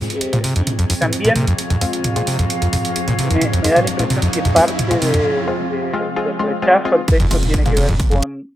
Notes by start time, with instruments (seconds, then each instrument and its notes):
Already playing: synth drone F3 C4, ambient pad C4 G#4 D#5, riser
0.00 synth stab G#3 C4 F4
0.10 closed hi-hat
0.21 closed hi-hat
0.33 acid bass A#2, synth stab G#3 C4 F4, closed hi-hat, mid tom
0.44 acid bass C3, open hi-hat
0.56 acid bass F2, closed hi-hat
0.64 ambient pad F5, closed hi-hat, mid tom
0.79 acid bass F2, closed hi-hat
0.90 acid bass F2, open hi-hat
1.02 closed hi-hat, mid tom
1.13 closed hi-hat
1.24 acid bass A#2, closed hi-hat
1.35 acid bass C3, mid tom, open hi-hat
1.47 acid bass F2, closed hi-hat
1.58 closed hi-hat
1.70 acid bass F2, closed hi-hat, mid tom
1.81 acid bass F2, synth stab G#3 C4 F4, open hi-hat
1.93 closed hi-hat
2.04 closed hi-hat, mid tom
2.16 acid bass A#2, synth stab G#3 C4 F4, closed hi-hat
2.27 acid bass C3, open hi-hat
2.39 acid bass F2, closed hi-hat, mid tom
2.50 closed hi-hat
2.62 acid bass F2, closed hi-hat
2.73 acid bass F2, mid tom, open hi-hat
2.85 closed hi-hat
2.96 closed hi-hat
3.08 acid bass A#2, closed hi-hat, mid tom
3.19 acid bass C3, open hi-hat
3.31 acid bass F2, closed hi-hat
3.41 closed hi-hat, mid tom
3.53 acid bass F2, closed hi-hat
3.64 acid bass F2, synth stab G#3 C4 F4, open hi-hat
3.76 closed hi-hat, mid tom
3.87 closed hi-hat
3.99 acid bass A#2, synth stab G#3 C4 F4, closed hi-hat
4.10 acid bass C3, mid tom, open hi-hat
4.22 acid bass F2, closed hi-hat
4.33 closed hi-hat
4.45 acid bass F2, closed hi-hat, mid tom
4.56 acid bass F2, synth stab G#3 C4 F4, open hi-hat
4.68 closed hi-hat
4.79 closed hi-hat, mid tom
4.91 acid bass A#2, synth stab G#3 C4 F4, closed hi-hat
5.02 acid bass C3, open hi-hat
5.14 acid bass F2, closed hi-hat, mid tom
5.48 synth stab G#3 C4 F4
5.93 synth stab G#3 C4 F4
6.16 synth stab G#3 C4 F4
6.39 synth stab G#3 C4 F4
6.62 synth stab G#3 C4 F4
6.85 synth stab G#3 C4 F4
7.08 ambient pad C4, kick, closed hi-hat, ride, impact
7.20 acid bass F2, closed hi-hat, mid tom
7.31 sub bass F1, acid bass F2, synth stab G#3 C4 F4, open hi-hat, ride
7.43 sub bass F1, closed hi-hat, mid tom
7.54 ambient pad G#4, kick, closed hi-hat, ride
7.66 acid bass A#2, synth stab G#3 C4 F4, closed hi-hat, mid tom
7.77 sub bass F1, acid bass C3, open hi-hat, ride
7.89 sub bass F1, acid bass F2, closed hi-hat, mid tom
8.00 kick, closed hi-hat, ride
8.11 acid bass F2, closed hi-hat, mid tom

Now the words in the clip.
Eh, y, también me, da la impresión que parte de, del rechazo al texto tiene que ver con,